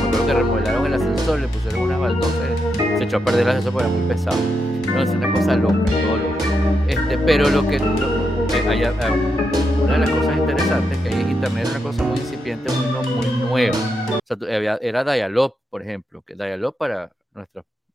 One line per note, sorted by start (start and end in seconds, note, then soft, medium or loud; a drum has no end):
0.00 0.11 G1 medium
0.00 0.62 F3 medium
0.00 0.62 A#3 medium
0.00 0.63 A#3 medium
0.00 0.62 C#4 medium
0.00 0.64 F4 medium
0.00 0.64 G4 medium
0.00 0.63 A#4 loud
0.13 0.64 F1 medium
0.13 snare medium
0.13 hi-hat pedal medium
0.13 ride medium
0.65 1.16 F#1 medium
0.65 1.01 F#3 medium
0.65 1.01 A#3 medium
0.65 1.01 C#4 medium
0.65 1.01 F#4 medium
0.65 ride medium
1.00 1.16 F#3 medium
1.00 1.16 A#3 medium
1.00 1.16 E4 medium
1.00 1.16 G#4 medium
1.17 1.68 A#1 medium
1.17 snare medium
1.17 hi-hat pedal medium
1.17 ride medium
1.53 ride soft
1.70 2.21 F2 medium
1.70 ride medium
1.75 2.07 F#3 medium
1.75 2.07 F#4 medium
2.09 2.72 A#3 medium
2.09 2.73 A#4 loud
2.22 2.73 D#2 medium
2.22 snare medium
2.22 hi-hat pedal medium
2.22 ride medium
2.57 ride soft
2.74 3.25 G#2 medium
2.74 ride medium
2.79 2.99 G#3 medium
2.79 2.98 D#4 medium
2.79 2.99 F4 medium
2.79 2.99 G#4 medium
3.27 3.78 G2 medium
3.27 3.59 F3 medium
3.27 3.59 G#3 medium
3.27 3.59 D#4 medium
3.27 3.59 G4 medium
3.27 snare medium
3.27 hi-hat pedal medium
3.27 ride medium
3.61 ride soft
3.78 4.29 F2 medium
3.78 4.10 D3 medium
3.78 4.10 C4 medium
3.78 4.10 F4 medium
3.78 4.11 A4 medium
3.78 ride medium
4.31 4.82 A2 medium
4.31 4.83 D3 medium
4.31 4.84 C4 medium
4.31 4.84 F4 medium
4.31 4.84 A4 medium
4.31 snare medium
4.31 hi-hat pedal medium
4.31 ride medium
4.83 5.35 G2 medium
4.83 ride medium
4.88 5.20 F3 medium
4.88 5.20 B3 medium
4.88 5.20 D4 medium
4.88 5.19 F4 medium
5.24 5.70 G3 medium
5.24 5.70 D4 medium
5.24 5.70 D#4 medium
5.24 5.70 G4 medium
5.34 5.86 F2 medium
5.34 5.66 F3 medium
5.34 5.67 B3 medium
5.34 5.67 D#4 medium
5.34 hi-hat pedal medium
5.34 mid tom soft
5.53 mid tom medium
5.69 mid tom medium
5.74 5.89 A3 medium
5.74 5.89 A4 medium
5.87 6.20 D#2 medium
5.87 kick medium
5.87 crash medium
5.91 6.39 A#3 medium
5.91 6.39 D#4 medium
5.91 6.38 G4 medium
5.91 6.39 A#4 medium
6.24 6.32 D#2 soft
6.39 6.91 D2 medium
6.39 6.76 D4 medium
6.39 6.75 G4 medium
6.39 snare medium
6.39 hi-hat pedal medium
6.39 ride medium
6.44 6.76 G3 medium
6.44 6.76 D#4 medium
6.92 7.44 A#1 medium
6.92 ride medium
6.96 7.29 D#3 soft
6.96 7.28 A#3 soft
6.96 7.28 C4 soft
6.96 7.28 D#4 medium
7.30 7.78 G3 medium
7.30 7.78 D4 medium
7.30 7.78 D#4 medium
7.30 7.78 G4 medium
7.44 7.96 G1 medium
7.44 snare medium
7.44 hi-hat pedal medium
7.44 ride medium
7.79 8.46 F3 medium
7.79 8.46 G#3 medium
7.79 7.98 A3 medium
7.79 8.46 D#4 medium
7.79 8.47 G4 medium
7.79 ride soft
7.83 7.98 A4 medium
7.97 8.48 F1 medium
7.97 8.48 A#4 loud
7.97 ride medium
8.01 8.48 A#3 medium
8.49 9.00 G#1 medium
8.49 8.85 F4 medium
8.49 snare medium
8.49 hi-hat pedal medium
8.49 ride medium
8.53 8.85 G#3 medium
8.53 8.85 D#4 medium
8.53 8.85 G#4 medium
8.84 ride soft
9.01 9.34 A#1 medium
9.01 9.37 F#3 medium
9.01 9.37 C#4 medium
9.01 9.37 D4 medium
9.01 9.37 F#4 medium
9.01 ride medium
9.36 9.45 A#1 soft
9.36 9.86 G#3 medium
9.36 9.87 C#4 medium
9.36 9.86 D4 medium
9.36 9.86 G#4 medium
9.53 10.04 D2 medium
9.53 snare medium
9.53 hi-hat pedal soft
9.53 ride medium
9.88 10.05 D#3 medium
9.88 10.06 A3 medium
9.88 10.05 A#3 medium
9.88 10.05 C4 medium
9.88 10.05 G4 medium
9.88 10.06 A4 loud
10.06 10.57 D#2 medium
10.06 10.56 A#3 medium
10.06 10.56 D#4 medium
10.06 10.56 G4 medium
10.06 10.56 A#4 loud
10.06 ride medium
10.58 11.09 F2 medium
10.58 10.81 G3 medium
10.58 10.81 C4 medium
10.58 10.81 D#4 medium
10.58 10.80 G4 medium
10.58 snare medium
10.58 hi-hat pedal medium
10.58 ride medium
10.94 ride soft
11.10 11.61 G2 medium
11.10 11.42 D#3 medium
11.10 11.43 A#3 medium
11.10 11.43 C4 medium
11.10 11.43 G4 medium
11.10 ride medium
11.46 ride medium
11.63 12.14 A#2 medium
11.63 snare medium
11.63 hi-hat pedal medium
11.98 12.14 D3 medium
11.98 12.14 C4 medium
11.98 12.14 D#4 medium
11.98 12.15 F#4 medium
11.98 kick medium
11.98 ride soft
12.16 12.67 D3 medium
12.16 ride medium
12.68 13.19 C3 medium
12.68 snare medium
12.68 hi-hat pedal medium
12.68 ride medium
12.73 13.04 D5 medium
13.04 13.22 B4 medium
13.04 ride medium
13.21 13.71 B2 medium
13.21 13.56 C5 medium
13.21 ride medium
13.58 13.74 D#5 loud
13.73 14.20 A2 medium
13.73 snare medium
13.73 hi-hat pedal medium
13.73 ride medium
13.78 14.10 F#5 loud
14.07 14.20 G3 medium
14.07 14.20 B3 medium
14.07 14.20 F#4 medium
14.07 14.20 A4 medium
14.07 ride soft
14.11 14.20 D5 loud